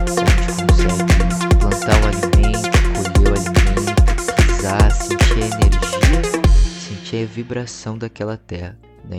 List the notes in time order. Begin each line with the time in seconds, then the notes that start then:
Already playing: F3
0.07 F4, open hi-hat
0.17 F4, cross-stick, closed hi-hat
0.28 F4, kick, clap, closed hi-hat
0.38 F4, closed hi-hat
0.48 F4, cross-stick, open hi-hat
0.58 F5, closed hi-hat
0.69 F4, kick, cross-stick, closed hi-hat
0.79 F4, clap, closed hi-hat
0.89 F4, open hi-hat
1.00 F4, cross-stick, closed hi-hat
1.10 F4, kick, clap, closed hi-hat
1.20 F5, cross-stick, closed hi-hat
1.30 F4, open hi-hat
1.41 F4, closed hi-hat
1.51 F4, kick, cross-stick, closed hi-hat
1.61 F4, closed hi-hat
1.71 F4, cross-stick, open hi-hat
1.82 F5, closed hi-hat
1.92 F4, kick, clap, closed hi-hat
2.02 F4, cross-stick, closed hi-hat
2.13 F4, open hi-hat
2.23 F4, cross-stick, closed hi-hat
2.33 F4, kick, closed hi-hat
2.43 F5, closed hi-hat
2.54 F4, cross-stick, open hi-hat
2.64 F4, closed hi-hat
2.74 F4, kick, cross-stick, clap, closed hi-hat
2.84 F4, closed hi-hat
2.95 F4, open hi-hat
3.05 F5, cross-stick, closed hi-hat
3.15 F4, kick, closed hi-hat
3.26 F4, cross-stick, closed hi-hat
3.36 F4, open hi-hat
3.46 F4, closed hi-hat
3.56 F4, kick, cross-stick, clap, closed hi-hat
3.67 F5, closed hi-hat
3.77 F4, cross-stick, open hi-hat
3.87 F4, closed hi-hat
3.97 F4, kick, closed hi-hat
4.08 F4, cross-stick, clap, closed hi-hat
4.18 F4, open hi-hat
4.28 F5, cross-stick, closed hi-hat
4.39 F4, kick, clap, closed hi-hat
4.49 F4, closed hi-hat
4.59 F4, cross-stick, open hi-hat
4.69 F4, closed hi-hat
4.80 F4, kick, cross-stick, closed hi-hat
4.90 F5, closed hi-hat
5.00 F4, open hi-hat
5.11 F4, cross-stick, closed hi-hat
5.21 F4, kick, clap, closed hi-hat
5.31 F4, cross-stick, closed hi-hat
5.41 F4, open hi-hat
5.52 F5, closed hi-hat
5.62 F4, kick, cross-stick, closed hi-hat
5.72 F4, closed hi-hat
5.82 F4, cross-stick, open hi-hat
5.93 C5, closed hi-hat
6.03 G5, kick, clap, closed hi-hat
6.13 F4, cross-stick, closed hi-hat
6.23 G#4, open hi-hat
6.34 E4, cross-stick, closed hi-hat
6.44 F1 F4, kick, crash